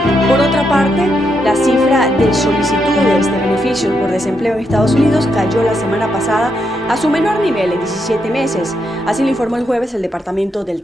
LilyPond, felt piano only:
\new Staff \with { instrumentName = "Felt piano" } { \time 3/4 \key a \minor \tempo 4 = 70 c,4 g4 <e' g'>4 | b,,4 g4 <e' g'>4 | <a,, a, c' e' g' e''>2.~ | <a,, a, c' e' g' e''>2. | }